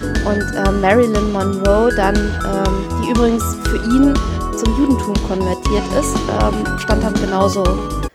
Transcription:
Already playing: D3 A3 B3 F#4 G#6
0.03 F#1 D4 F#4 B4, closed hi-hat
0.15 F#1 A6, kick, snare
0.28 F#2
0.40 F#1 F#6, closed hi-hat
0.53 D4 F#4 B4, closed hi-hat
0.65 F#1 D6, kick, closed hi-hat
0.90 F#2, closed hi-hat
1.03 closed hi-hat
1.15 F#1 D6, kick, snare
1.40 F#2 E6, closed hi-hat
1.53 closed hi-hat
1.65 E1 E3 G#3 E4 G#4 B4 F#6, kick, closed hi-hat
1.90 E1 G#6, closed hi-hat
2.03 E1 E4 G#4 B4, closed hi-hat
2.15 E1 F#6, kick, snare
2.28 E2
2.40 E1 E6, closed hi-hat
2.53 E4 G#4 B4, closed hi-hat
2.65 E1 B5, kick, closed hi-hat
2.90 E2, closed hi-hat
3.03 closed hi-hat
3.15 E1 D6, kick, snare
3.40 E2 E6, closed hi-hat
3.53 closed hi-hat
3.65 E1 E4 F#4 G#4 B4 F#6, kick, closed hi-hat
3.90 E1 E6, closed hi-hat
4.03 E1 E4 G#4 D5, closed hi-hat
4.15 E1 C#6, kick, snare
4.28 E2
4.40 E1, closed hi-hat
4.53 E4 G#4 B4, closed hi-hat
4.65 E1 B5, kick, closed hi-hat
4.90 E2, closed hi-hat
5.03 closed hi-hat
5.15 E1, kick, snare
5.40 E2 B5, open hi-hat
5.53 closed hi-hat
5.65 F#1 C#3 F#3 A3 C#4 F#4 A4 C#6, kick, crash
5.78 F#5
5.90 F#1 F#3, closed hi-hat
6.03 F#1 C#4 F#4 A4 C#6, closed hi-hat
6.15 F#1 F#5 C#6, snare
6.28 F#2 F#3
6.40 F#1 C#6, kick, closed hi-hat
6.53 F#5, closed hi-hat
6.65 F#1 F#3 F#6, closed hi-hat
6.78 C#6
6.90 F#2 C#4 F#4 A4, kick, closed hi-hat
7.03 F#3, closed hi-hat
7.15 F#1 C#6, snare
7.28 F#5
7.40 F#2 F#3 C#6, open hi-hat
7.53 C#6, closed hi-hat
7.65 G#1 B2 D3 G#3 D4 G#4 B4 G#5 D6, kick, closed hi-hat
7.78 G#3
7.90 G#1, closed hi-hat
8.03 G#1 D4 G#4 B4 G#5, closed hi-hat

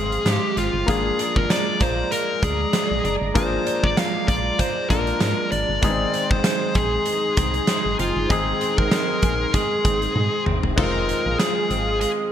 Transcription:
Already playing: G#1 D#3 G#3 C4 D#4 G#4 F5 C6
0.12 closed hi-hat
0.25 G#2 G#3 G4, snare, closed hi-hat
0.57 G#1 C4 F4, closed hi-hat
0.74 G1
0.86 G#1 F3 A#3 D4 F4 G#4 D5 A#5, kick, closed hi-hat
1.19 D4, closed hi-hat
1.36 G#1 A#4, kick
1.50 G#3 D5, snare, closed hi-hat
1.80 A#1 F4 C5, kick, closed hi-hat
2.11 G#3 A#4, closed hi-hat
2.43 D2 D4 G#4, kick, closed hi-hat
2.73 G#3, snare, closed hi-hat
2.91 A#1
3.04 F#1 D4 G#4, closed hi-hat
3.22 G1
3.34 G#1 F3 A#3 D4 F4 G#4 C5, kick, closed hi-hat
3.66 D4, closed hi-hat
3.83 G#1 D5, kick
3.97 G#3 F5, snare, closed hi-hat
4.28 A#1 F4 D5, kick, closed hi-hat
4.59 G#3 C5, kick, closed hi-hat
4.90 A#1 A#3 D4 F4 A#4, kick, closed hi-hat
5.07 closed hi-hat
5.20 G#2 G#3, snare, closed hi-hat
5.52 G#1 D4 D5, closed hi-hat
5.69 G1
5.82 G#1 D#3 G#3 B3 D#4 G#4 C6, kick, closed hi-hat
5.89 C4
6.14 C4, closed hi-hat
6.31 G#1 C5, kick
6.44 G#3, snare, closed hi-hat
6.75 A#1 G#4, kick, closed hi-hat
7.06 G#3, closed hi-hat
7.37 C2 C4 G#4, kick, closed hi-hat
7.54 closed hi-hat
7.67 G#3, snare, closed hi-hat
7.85 G#1
7.99 F#1 C4 F4, closed hi-hat
8.16 G1
8.29 G#1 D#3 G#3 C4 D#4 G#4, kick, closed hi-hat
8.61 C4, closed hi-hat
8.78 G#1 A#4, kick
8.91 G#3, snare, closed hi-hat
9.22 A#1 G#4, kick, closed hi-hat
9.54 G#3 G#4, kick, closed hi-hat
9.85 G#1 C4, kick, closed hi-hat
10.02 closed hi-hat
10.16 G#2 G#3, high tom
10.46 G#1 C4, mid tom
10.63 E1, floor tom
10.76 F1 D#3 G#3 C4 D#4 F4 G#4 A#4 F5 D#6, kick, crash
11.08 G#3, closed hi-hat
11.26 A#1
11.39 G#4, snare, closed hi-hat
11.70 G#1 C4, closed hi-hat
12.00 G#3 G#4, closed hi-hat

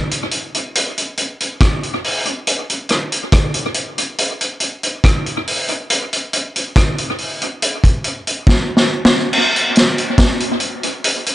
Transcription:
0.11 closed hi-hat
0.31 closed hi-hat
0.55 closed hi-hat
0.75 closed hi-hat
0.98 closed hi-hat
1.18 closed hi-hat
1.40 closed hi-hat
1.61 kick, cross-stick, closed hi-hat
1.83 closed hi-hat
2.04 open hi-hat
2.26 closed hi-hat
2.47 closed hi-hat
2.70 closed hi-hat
2.89 cross-stick, closed hi-hat
3.12 closed hi-hat
3.32 kick, cross-stick, closed hi-hat
3.54 closed hi-hat
3.74 closed hi-hat
3.98 closed hi-hat
4.18 closed hi-hat
4.41 closed hi-hat
4.60 closed hi-hat
4.83 closed hi-hat
5.04 kick, cross-stick, closed hi-hat
5.26 closed hi-hat
5.47 open hi-hat
5.68 closed hi-hat
5.90 closed hi-hat
6.13 closed hi-hat
6.33 closed hi-hat
6.56 closed hi-hat
6.76 kick, cross-stick, closed hi-hat
6.98 closed hi-hat
7.18 open hi-hat
7.42 closed hi-hat
7.62 closed hi-hat
7.84 kick, closed hi-hat
8.04 closed hi-hat
8.27 closed hi-hat
8.47 kick, snare
8.77 snare
9.05 snare
9.33 crash
9.56 closed hi-hat
9.76 snare, closed hi-hat
9.98 closed hi-hat
10.18 kick, snare, closed hi-hat
10.40 closed hi-hat
10.60 closed hi-hat
10.83 closed hi-hat
11.04 closed hi-hat
11.26 closed hi-hat

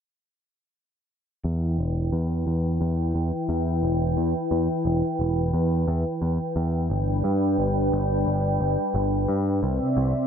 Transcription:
1.44 E2 E3 E4 B4 G5
1.78 E1
2.12 E2
2.47 E2
2.81 E2
3.15 E2
3.49 E2
3.83 E1
4.17 E2
4.51 E2
4.85 E1
5.19 E1
5.53 E2
5.87 E2
6.22 E2
6.56 E2
6.90 G1 G3 D4 B4 G5
7.24 G2
7.58 G1
7.92 G1
8.26 G1
8.60 G1
8.94 G1
9.28 G2
9.62 C2 C3 C4 D5 E5
9.97 C2

